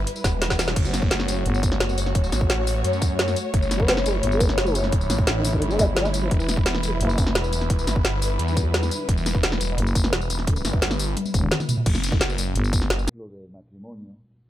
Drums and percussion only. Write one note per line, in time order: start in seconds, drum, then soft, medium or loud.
0.07 closed hi-hat medium
0.16 tambourine soft
0.24 kick loud
0.24 snare medium
0.24 closed hi-hat medium
0.24 tambourine medium
0.42 snare medium
0.42 closed hi-hat loud
0.50 kick medium
0.50 snare medium
0.50 tambourine soft
0.59 snare medium
0.59 closed hi-hat medium
0.59 tambourine medium
0.68 snare medium
0.76 kick loud
0.76 closed hi-hat loud
0.76 crash medium
0.85 tambourine soft
0.94 snare medium
0.94 closed hi-hat medium
0.94 tambourine medium
1.02 kick loud
1.11 snare loud
1.11 closed hi-hat medium
1.20 snare medium
1.28 closed hi-hat medium
1.28 tambourine medium
1.46 closed hi-hat medium
1.54 tambourine soft
1.63 kick loud
1.63 closed hi-hat medium
1.63 tambourine medium
1.72 snare medium
1.80 snare loud
1.80 closed hi-hat loud
1.89 tambourine soft
1.98 closed hi-hat medium
1.98 tambourine medium
2.06 snare soft
2.15 kick loud
2.15 closed hi-hat loud
2.24 tambourine soft
2.32 snare medium
2.32 closed hi-hat medium
2.32 tambourine medium
2.41 kick loud
2.50 snare loud
2.50 closed hi-hat medium
2.67 open hi-hat medium
2.67 tambourine medium
2.84 closed hi-hat medium
2.93 tambourine soft
3.02 kick loud
3.02 closed hi-hat medium
3.02 tambourine medium
3.19 snare loud
3.19 closed hi-hat medium
3.28 snare soft
3.28 tambourine soft
3.36 closed hi-hat medium
3.36 tambourine medium
3.54 kick loud
3.54 closed hi-hat medium
3.62 tambourine soft
3.71 snare medium
3.71 closed hi-hat medium
3.71 tambourine medium
3.80 kick loud
3.88 snare loud
3.88 closed hi-hat medium
3.97 snare medium
4.06 closed hi-hat medium
4.06 tambourine medium
4.23 closed hi-hat medium
4.32 tambourine soft
4.40 kick loud
4.40 closed hi-hat medium
4.40 tambourine medium
4.49 snare medium
4.58 snare loud
4.58 closed hi-hat medium
4.66 tambourine soft
4.75 closed hi-hat medium
4.75 tambourine medium
4.84 snare soft
4.92 kick loud
4.92 closed hi-hat medium
5.01 tambourine soft
5.10 snare medium
5.10 closed hi-hat medium
5.10 tambourine medium
5.18 kick loud
5.27 snare loud
5.27 closed hi-hat medium
5.45 open hi-hat medium
5.45 tambourine medium
5.53 kick medium
5.62 closed hi-hat medium
5.71 tambourine soft
5.79 kick loud
5.79 closed hi-hat medium
5.79 tambourine medium
5.96 snare loud
5.96 closed hi-hat medium
6.05 snare soft
6.05 tambourine soft
6.14 closed hi-hat medium
6.14 tambourine medium
6.31 kick loud
6.31 closed hi-hat medium
6.40 tambourine soft
6.49 snare medium
6.49 closed hi-hat medium
6.49 tambourine medium
6.57 kick loud
6.66 snare loud
6.66 closed hi-hat medium
6.75 snare medium
6.83 closed hi-hat medium
6.83 tambourine medium
7.01 closed hi-hat medium
7.09 tambourine soft
7.18 kick loud
7.18 closed hi-hat medium
7.18 tambourine medium
7.27 snare medium
7.35 snare loud
7.35 closed hi-hat medium
7.44 tambourine soft
7.53 closed hi-hat medium
7.53 tambourine medium
7.61 snare soft
7.70 kick loud
7.70 closed hi-hat medium
7.79 tambourine soft
7.87 snare medium
7.87 closed hi-hat medium
7.87 tambourine medium
7.96 kick loud
8.05 snare loud
8.05 closed hi-hat medium
8.22 open hi-hat medium
8.22 tambourine medium
8.39 closed hi-hat medium
8.48 tambourine soft
8.57 kick loud
8.57 closed hi-hat medium
8.57 tambourine medium
8.74 snare loud
8.74 closed hi-hat medium
8.83 snare soft
8.83 tambourine soft
8.91 closed hi-hat medium
8.91 tambourine medium
9.09 kick loud
9.09 closed hi-hat loud
9.17 tambourine soft
9.26 snare medium
9.26 closed hi-hat medium
9.26 tambourine medium
9.35 kick loud
9.43 snare loud
9.43 closed hi-hat loud
9.52 snare medium
9.61 closed hi-hat medium
9.61 tambourine medium
9.78 closed hi-hat medium
9.87 tambourine soft
9.95 kick loud
9.95 closed hi-hat medium
9.95 tambourine medium
10.04 snare medium
10.13 snare loud
10.13 closed hi-hat medium
10.21 tambourine soft
10.30 closed hi-hat medium
10.30 tambourine medium
10.39 snare soft
10.47 kick loud
10.47 closed hi-hat loud
10.56 tambourine soft
10.65 snare medium
10.65 closed hi-hat medium
10.65 tambourine medium
10.73 kick loud
10.82 snare loud
10.82 closed hi-hat loud
10.91 snare medium
10.91 tambourine soft
10.99 open hi-hat medium
10.99 tambourine medium
11.17 closed hi-hat medium
11.17 high tom medium
11.25 high tom medium
11.25 tambourine soft
11.34 kick loud
11.34 closed hi-hat medium
11.34 tambourine medium
11.43 mid tom medium
11.51 snare loud
11.51 closed hi-hat loud
11.51 mid tom medium
11.60 snare soft
11.60 mid tom medium
11.60 tambourine soft
11.69 closed hi-hat medium
11.69 mid tom loud
11.69 tambourine medium
11.77 mid tom medium
11.86 kick loud
11.86 closed hi-hat loud
11.86 crash loud
11.95 snare soft
11.95 tambourine soft
12.04 closed hi-hat medium
12.04 tambourine medium
12.12 kick loud
12.12 snare soft
12.21 snare loud
12.21 closed hi-hat loud
12.30 tambourine soft
12.38 open hi-hat medium
12.38 tambourine medium
12.56 closed hi-hat medium
12.64 tambourine soft
12.73 kick loud
12.73 closed hi-hat medium
12.73 tambourine medium
12.82 snare soft
12.90 snare loud
12.90 closed hi-hat loud
12.99 tambourine soft